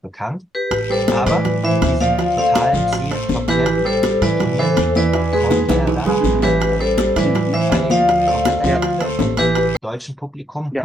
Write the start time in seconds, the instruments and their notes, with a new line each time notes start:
0.55 vibraphone G4 B4
0.71 upright bass A1, high bongo, high conga, high timbale, long guiro
0.90 grand piano G3 G4 A4, vibraphone A4 C5, high bongo, high conga
1.08 grand piano G3 G4 A4, high bongo, high conga, high timbale, short guiro
1.26 upright bass A2, grand piano E3 E4 E5, vibraphone B4 D5, high bongo, high conga, low conga, high timbale, short guiro
1.45 high bongo, high conga, low conga, high timbale, long guiro
1.63 grand piano E3 E4 E5, vibraphone C5 E5, high conga
1.82 upright bass D2, high bongo, low bongo, high conga, high timbale, short guiro
2.00 grand piano F3 F4 F5, vibraphone D5 F5, high bongo, high conga, short guiro
2.18 grand piano F3 F4, high bongo, high timbale, long guiro
2.37 grand piano A3 A4 C5, vibraphone D5 F5, high bongo, high conga
2.55 high bongo, high conga, high timbale, short guiro
2.73 upright bass A1, grand piano F3 F4 F5, high bongo, high conga, short guiro
2.92 high bongo, high conga, high timbale, long guiro
3.11 grand piano A3 A4 C5, high conga, high timbale
3.29 upright bass A1, high bongo, low bongo, high conga, short guiro
3.48 grand piano E3 E4 E5, vibraphone G4 B4, high bongo, high conga, high timbale, short guiro
3.66 high bongo, high timbale, long guiro
3.85 grand piano G3 G4 A4, vibraphone A4 C5, high bongo, high conga
4.03 grand piano G3 G4 A4, high bongo, high conga, high timbale, short guiro
4.21 upright bass A2, grand piano E3 E4 E5, vibraphone B4 D5, high conga, low conga, high timbale, short guiro
4.40 high bongo, high conga, low conga, high timbale, long guiro
4.59 grand piano E3 E4 E5, vibraphone A4 C5, high conga
4.77 upright bass E2, high bongo, low bongo, high conga, high timbale, short guiro
4.95 grand piano E3 E4 E5, vibraphone B4 D5, high bongo, high conga, short guiro
5.13 grand piano E3 E4 E5, high bongo, high conga, high timbale, long guiro
5.32 grand piano G#3 G#4 B4, vibraphone G#4 B4, high bongo, high conga
5.50 high bongo, high conga, high timbale, short guiro
5.69 upright bass B1, grand piano E3 E4 E5, high conga, high timbale, short guiro
5.87 high bongo, high timbale, long guiro
6.05 upright bass B1, grand piano G#3 G#4 B4, low conga
6.24 upright bass A1, high bongo, low bongo, low conga, short guiro
6.42 grand piano E3 E4 E5, vibraphone G4 B4, high bongo, low conga, low timbale, short guiro
6.60 high bongo, high conga, high timbale, long guiro
6.80 grand piano G3 G4 A4, vibraphone A4 C5, high bongo, high conga
6.98 grand piano G3 G4 A4, high bongo, high conga, high timbale, short guiro
7.16 upright bass A2, grand piano E3 E4 E5, vibraphone B4 D5, high conga, low conga, high timbale, short guiro
7.35 high bongo, high conga, low conga, high timbale, long guiro
7.53 grand piano E3 E4 E5, vibraphone C5 E5, high conga
7.71 upright bass D2, high bongo, low bongo, high conga, high timbale, low timbale, short guiro
7.90 grand piano F3 F4 F5, vibraphone D5 F5, high bongo, high conga, short guiro
8.08 grand piano F3 F4 F5, high bongo, high conga, high timbale, long guiro
8.27 grand piano A3 A4 C5, vibraphone D5 F5, high bongo, high conga
8.45 high bongo, high conga, high timbale, short guiro
8.64 upright bass D2, grand piano F3 F4 F5, high bongo, high conga, short guiro
8.82 high bongo, high conga, high timbale, long guiro
9.01 grand piano A3 A4 C5, high conga, high timbale
9.19 upright bass A1, high bongo, low bongo, high conga, low timbale, short guiro
9.37 grand piano E3 E4 E5, vibraphone G4 B4, high bongo, high conga, high timbale, short guiro
9.55 high bongo, high conga, high timbale, long guiro